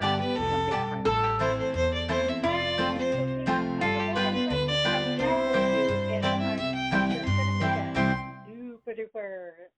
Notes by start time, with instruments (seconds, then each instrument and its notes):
Already playing: upright bass G1, steel-string acoustic guitar G2, resonator guitar played with a steel bar G4
0.02 steel-string acoustic guitar D3 G3 B3 G4, mandolin B3 G4 D5 A5, fiddle D5
0.20 steel-string acoustic guitar B3 G4, fiddle B4
0.36 upright bass C2, steel-string acoustic guitar F2, fiddle A4
0.71 upright bass B1, steel-string acoustic guitar G2, mandolin B3 G4 D5 A5
1.05 upright bass A1, steel-string acoustic guitar A2, resonator guitar played with a steel bar A4, fiddle A4
1.23 fiddle G4
1.39 steel-string acoustic guitar E3 A3 C4 E4, mandolin A3 E4 C5 A5, fiddle C5
1.58 fiddle C5
1.74 steel-string acoustic guitar E2, upright bass E2, fiddle C5
1.94 fiddle D5
2.09 steel-string acoustic guitar E3 A3 C4 E4, mandolin A3 E4 C5 A5, fiddle C5
2.27 steel-string acoustic guitar C4 E4, fiddle E5
2.43 upright bass F1, steel-string acoustic guitar F2, resonator guitar played with a steel bar F4, fiddle D5
2.78 steel-string acoustic guitar F3 A3 C4 F4, mandolin C4 F4 C5 A5
2.96 steel-string acoustic guitar C4 F4, fiddle C5
3.12 upright bass C2, steel-string acoustic guitar C3
3.46 steel-string acoustic guitar F3 A3 C4 F4, mandolin C4 F4 C5 A5
3.81 upright bass G1, steel-string acoustic guitar G3, resonator guitar played with a steel bar F4, fiddle A4
4.00 fiddle G4
4.15 steel-string acoustic guitar G3 B3 F4, mandolin B3 F4 B4 G5, fiddle B4
4.33 steel-string acoustic guitar B3 F4, fiddle B4
4.49 upright bass D2, steel-string acoustic guitar D3, fiddle B4
4.68 fiddle D5
4.84 steel-string acoustic guitar G3 B3 F4, mandolin B3 F4 B4 G5
5.03 steel-string acoustic guitar B3 F4
5.19 upright bass C2, steel-string acoustic guitar C3, resonator guitar played with a steel bar E4, fiddle C5
5.53 steel-string acoustic guitar E3 G3 C4 E4, mandolin C4 E4 C5 G5
5.72 steel-string acoustic guitar C4 E4
5.88 upright bass G2, steel-string acoustic guitar G2
6.22 steel-string acoustic guitar E3 G3 C4 E4, mandolin C4 E4 C5 G5, fiddle D5
6.40 steel-string acoustic guitar C4 E4, fiddle E5
6.57 upright bass C2, steel-string acoustic guitar C3, fiddle E5
6.75 fiddle G5
6.91 steel-string acoustic guitar E3 G3 C4 E4, mandolin C4 E4 C5 G5
7.08 steel-string acoustic guitar C4 E4, fiddle G5
7.25 upright bass G2, steel-string acoustic guitar G2, fiddle C6
7.60 steel-string acoustic guitar E3 G3 C4 E4, mandolin C4 E4 C5 G5
7.94 upright bass C2, steel-string acoustic guitar C3 E3 G3 C4 E4, mandolin C4 E4 C5 G5, fiddle C6